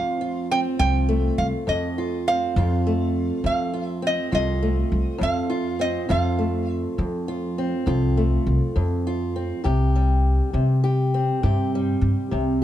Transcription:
Already playing: F2 F3 A3 C4 F4 F5
0.21 F4
0.51 C4 G5
0.79 C2 F2 F4 G5
1.09 A3
1.38 C2 F5
1.67 F2 D#5
1.98 F4
2.28 C4 F5
2.56 F2 F4
2.87 A3
3.44 F2 F3 F5
3.74 F4
3.85 E5
4.02 C4
4.07 D#5
4.31 C2 F2 F4 D#5
4.62 A3
4.92 C2
5.18 F2
5.23 F5
5.50 F4
5.79 C4 D#5
6.09 F2 F4 F5
6.39 A3
6.68 E5
6.98 F2 F3
7.28 F4
7.58 C4
7.86 C2 F2 F4
8.17 A3
8.46 C2
8.76 F2
9.07 F4
9.36 C4
9.64 C2 C3 G4
9.96 G3
10.53 C3
10.84 G4
11.14 C4
11.43 G2 C3 G4
11.75 G3
12.01 G2
12.31 C2 C3

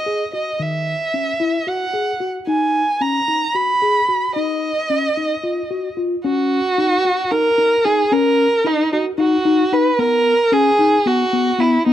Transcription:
Already playing: D#5
0.06 G#4
0.33 F#4 D#5
0.59 D#3 E5
1.14 C#4
1.40 E4
1.67 F#4 F#5
1.94 G#4
2.20 F#4
2.47 D#4 G#5
3.01 C#4 A#5
3.28 D#4
3.55 F#4 B5
3.82 G#4
4.09 F#4
4.36 D#4 D#5
4.90 C#4
5.17 D#4
5.43 F4
5.71 F#4
5.97 F4
6.24 C#4 F#4
6.78 D#4
7.05 F#4
7.31 D#4 A#4
7.58 D#4
7.85 D#4 G#4
8.12 C#4 A#4
8.65 D#4
8.93 D#4 F#4
9.18 D#4 F#4
9.45 D#4
9.73 D#4 B4
9.99 B3 A#4
10.52 C#4 G#4
10.79 D#4
11.06 B3 F#4
11.33 B3
11.58 B3 E4
11.86 B3 D#4

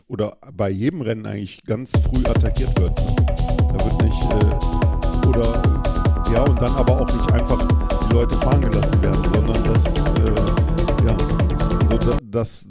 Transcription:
1.94 E3 B3, kick, closed hi-hat, percussion blips, shaker
2.05 E1, closed hi-hat
2.14 E1, open hi-hat, shaker
2.25 E1, closed hi-hat, percussion blips, shaker
2.35 kick, closed hi-hat, shaker
2.46 E1, closed hi-hat, percussion blips
2.56 E1, open hi-hat, shaker
2.66 E1, closed hi-hat, shaker
2.76 kick, closed hi-hat, percussion blips, shaker
2.87 E1, closed hi-hat
2.97 E1, open hi-hat, percussion blips, shaker
3.07 D1, closed hi-hat, shaker
3.18 kick, closed hi-hat, shaker
3.28 E1, closed hi-hat, percussion blips
3.37 E1, open hi-hat, shaker
3.48 E1, closed hi-hat, percussion blips, shaker
3.57 kick, closed hi-hat, shaker
3.69 E1, closed hi-hat
3.79 E1, open hi-hat, percussion blips, shaker
3.89 E1, closed hi-hat, shaker
4.00 kick, closed hi-hat, percussion blips, shaker
4.10 E1, closed hi-hat
4.20 E1, open hi-hat, shaker
4.30 E1, closed hi-hat, percussion blips, shaker
4.40 kick, closed hi-hat, shaker
4.51 E1, closed hi-hat, percussion blips
4.61 E1, open hi-hat, shaker
4.72 D1, closed hi-hat, shaker
4.82 kick, closed hi-hat, percussion blips, shaker
4.92 E1, closed hi-hat
5.02 E1, open hi-hat, percussion blips, shaker
5.13 E1, closed hi-hat, shaker
5.23 kick, closed hi-hat, shaker
5.33 E1, closed hi-hat, percussion blips
5.43 E1, open hi-hat, shaker
5.54 E1, closed hi-hat, percussion blips, shaker
5.64 kick, closed hi-hat, shaker
5.74 E1, closed hi-hat
5.85 E1, open hi-hat, percussion blips, shaker
5.95 E1, closed hi-hat, shaker
6.05 kick, closed hi-hat, percussion blips, shaker
6.16 E1, closed hi-hat
6.25 E1, open hi-hat, shaker
6.36 D1, closed hi-hat, percussion blips, shaker
6.46 kick, closed hi-hat, shaker
6.57 E1, closed hi-hat, percussion blips
6.66 E1, open hi-hat, shaker
6.77 E1, closed hi-hat, shaker
6.87 kick, closed hi-hat, percussion blips, shaker
6.98 E1, closed hi-hat
7.08 E1, open hi-hat, percussion blips, shaker
7.18 E1, closed hi-hat, shaker
7.29 kick, closed hi-hat, shaker
7.39 E1, closed hi-hat, percussion blips
7.49 E1, open hi-hat, shaker
7.59 E1, closed hi-hat, percussion blips, shaker
7.70 kick, closed hi-hat, shaker
7.80 E1, closed hi-hat
7.90 E1, open hi-hat, percussion blips, shaker
8.00 D1, closed hi-hat, shaker
8.11 kick, closed hi-hat, percussion blips, shaker
8.21 E1, closed hi-hat
8.31 E1, open hi-hat, shaker
8.42 E1, closed hi-hat, percussion blips, shaker
8.52 E3 A3, kick, closed hi-hat, percussion blips, shaker
8.62 E1 F3, closed hi-hat
8.72 E1 D3, open hi-hat, shaker
8.82 E1 E3, closed hi-hat, percussion blips, shaker
8.92 F3, kick, closed hi-hat, shaker
9.03 E1 D3, closed hi-hat, percussion blips
9.13 E1 E3, open hi-hat, shaker
9.24 E1 F3, closed hi-hat, shaker
9.34 D3, kick, closed hi-hat, percussion blips, shaker
9.44 E1 E3, closed hi-hat
9.55 E1 F3, open hi-hat, percussion blips, shaker
9.65 D1 D3, closed hi-hat, shaker
9.75 E3, kick, closed hi-hat, shaker
9.85 E1 F3, closed hi-hat, percussion blips
9.96 E1 D3, open hi-hat, shaker
10.06 E1 E3, closed hi-hat, percussion blips, shaker
10.16 F3, kick, closed hi-hat, shaker
10.26 E1 D3, closed hi-hat
10.37 E1 E3, open hi-hat, percussion blips, shaker
10.47 E1 F3, closed hi-hat, shaker
10.57 D3, kick, closed hi-hat, percussion blips, shaker
10.68 E1 E3, closed hi-hat
10.78 E1 F3, open hi-hat, shaker
10.88 E1 D3, closed hi-hat, percussion blips, shaker
10.98 E3, kick, closed hi-hat, shaker
11.09 E1 F3, closed hi-hat, percussion blips
11.19 E1 D3, open hi-hat, shaker
11.29 D1 E3, closed hi-hat, shaker
11.39 F3, kick, closed hi-hat, percussion blips, shaker
11.50 E1 D3, closed hi-hat
11.59 E1 E3, open hi-hat, percussion blips, shaker
11.70 E1 F3, closed hi-hat, shaker
11.81 D3, kick, closed hi-hat, shaker
11.91 E1 E3, closed hi-hat, percussion blips
12.01 E1 F3, open hi-hat, shaker
12.11 E1 D3, closed hi-hat, percussion blips, shaker

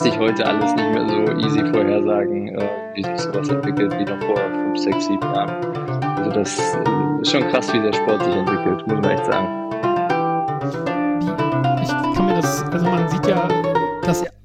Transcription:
Already playing: E4
0.11 F3
0.28 G3
0.45 A3 D4
0.61 A#3
0.78 A3 A4
0.93 G3
1.08 F3
1.27 E3
1.43 D3
1.58 E3
1.74 F3
2.60 A3
3.04 F3
3.19 E3
3.34 D3
3.49 C#3
3.63 D3
3.77 E3
3.91 F3
4.07 G3
4.21 A3
4.36 F3 D4
4.92 E4
5.22 D3 F4
5.35 E3
5.48 F3
5.62 E3
5.75 D3
5.88 C3
6.02 D3 G4
6.17 E3
6.31 F3
6.45 G3
6.58 F3 A4
6.73 E3
6.85 D3 A#4
7.27 E3 G4
7.41 F3 A4
7.53 G3
7.68 A3 G4
7.93 G3 A4
8.08 G4
8.20 F3 F4
8.32 A4
8.47 E3 G4
8.89 D3
9.03 C#3 A4
9.18 F3
9.32 G3 E4
9.71 A3
9.83 G3 F4
9.96 F3
10.09 E3 G4
10.48 D3
10.61 C#3
10.74 E3
10.86 F3 D4
11.27 E3
11.38 D3 E4
11.52 C3
11.64 F4
11.77 E4
11.89 D4
12.04 E4
12.16 F4
12.30 A4
12.43 C#3 G4
12.57 D3
12.72 E3
12.85 F3 A#4
12.97 E3 A4
13.11 D3
13.23 E3 C#5
13.37 A#4
13.50 A4
13.64 C#5
13.75 A#4
14.03 F3 A4

